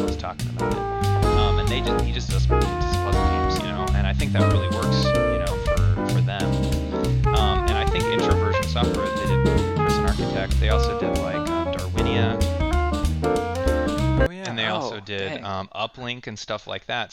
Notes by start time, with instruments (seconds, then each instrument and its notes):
0.07 upright bass D2, ride
0.39 upright bass A#1, hi-hat pedal, ride
0.59 grand piano G3 A#3 D4 F4 A4, trumpet A#4, ride
0.70 upright bass A1, ride
0.75 trumpet G4
1.01 upright bass G1, hi-hat pedal, ride
1.22 grand piano G#3 B3 D#4 F4 G#4, trumpet G#4, kick, crash
1.33 upright bass F1
1.64 upright bass G#1, hi-hat pedal, ride
1.69 trumpet F4
1.85 grand piano G#3 B3 D4 F4 A#4, trumpet G#4, ride
1.97 upright bass A#1, ride
2.29 upright bass B1, hi-hat pedal, ride
2.49 grand piano F#3 C#4 D#4 F4 A#4, trumpet G#4
2.61 upright bass D#2, snare, ride
2.65 trumpet F4
2.81 kick
2.92 upright bass F2, hi-hat pedal, ride
3.12 grand piano F#3 C#4 D#4 A#4 F5, trumpet F#4, kick, crash
3.23 upright bass D#2
3.44 kick
3.55 upright bass C#2, hi-hat pedal, ride
3.59 trumpet D#4
3.78 trumpet F#4
3.87 upright bass C2, ride
4.19 upright bass G2, hi-hat pedal, ride
4.38 grand piano G3 C4 D4 D#4 A4, trumpet D#5, snare
4.50 upright bass F2, ride
4.55 trumpet C5
4.70 snare
4.82 upright bass C2, grand piano G3 C4 D4 D#4 A4, hi-hat pedal, ride
5.02 trumpet D5, ride
5.13 upright bass A#1, grand piano A#3 C4 D4 F4 A4, ride
5.46 upright bass A1, hi-hat pedal, ride
5.50 trumpet A#4
5.56 upright bass F1
5.65 upright bass D1, trumpet D5, kick, ride
5.77 upright bass G1, ride
5.96 grand piano G3 B3 D4 F4 B4, muted upright bass stroke
6.09 upright bass B1, hi-hat pedal, ride
6.29 muted upright bass stroke
6.40 upright bass C2, grand piano G3 C4 D4 D#4 A#4, ride
6.51 snare
6.62 snare
6.72 upright bass D2, hi-hat pedal, ride
6.92 grand piano F#3 B3 C#4 D#4 A4
7.03 upright bass B1, ride
7.24 trumpet G#4, kick
7.35 upright bass C#2, hi-hat pedal, ride
7.40 trumpet F#4
7.55 muted upright bass stroke, kick
7.60 trumpet F4
7.66 upright bass D2, ride
7.72 trumpet G4
7.87 trumpet A4, kick, ride
7.98 upright bass A2, hi-hat pedal, ride
8.03 trumpet A#4
8.17 grand piano F3 A#3 C4 D4 A4, ride
8.22 trumpet G#4
8.30 upright bass F2, ride
8.35 trumpet A4
8.54 trumpet C5
8.61 upright bass D#2, hi-hat pedal, ride
8.82 grand piano F3 A#3 C4 D4 A4, snare
8.93 upright bass D2, ride
8.98 trumpet C5
9.04 snare
9.15 snare
9.25 upright bass C2, hi-hat pedal
9.30 trumpet A#4
9.44 grand piano F3 A3 C#4 D#4 G#4, snare
9.55 upright bass F2, snare
9.59 trumpet A4
9.76 trumpet G#4, mid tom
9.87 upright bass C#2, snare, hi-hat pedal
10.08 kick, crash
10.18 upright bass A#1, grand piano F3 A#3 C4 D4 G4
10.50 upright bass C2, hi-hat pedal, ride
10.70 tenor saxophone A#3, ride
10.81 upright bass D2, ride
11.01 grand piano F3 A#3 C4 D4 G4, tenor saxophone C#4
11.13 upright bass D#2, hi-hat pedal, ride
11.33 tenor saxophone D4
11.45 upright bass E2, tenor saxophone E4, ride
11.65 tenor saxophone C#4
11.77 upright bass F2, hi-hat pedal, ride
11.96 grand piano G3 A#3 C#4 E4 A4, tenor saxophone A#3, kick, ride
12.08 upright bass G2
12.28 tenor saxophone C#4, muted upright bass stroke
12.40 upright bass E2, snare, hi-hat pedal, ride
12.60 tenor saxophone D#4, kick
12.72 upright bass D2, tenor saxophone F4, ride
12.91 tenor saxophone D4, snare
13.03 upright bass D#2, hi-hat pedal, ride
13.22 grand piano A3 C4 D4 F4 A4, tenor saxophone A#3, ride
13.35 upright bass F2, ride
13.55 tenor saxophone C4, ride
13.65 upright bass D2, grand piano A3 C4 D4 F4 A4, hi-hat pedal, ride
13.86 tenor saxophone D4, snare
13.97 upright bass C2, tenor saxophone D#4, snare, ride
14.17 grand piano A#3 C4 D4 D#4 G4, tenor saxophone C4, kick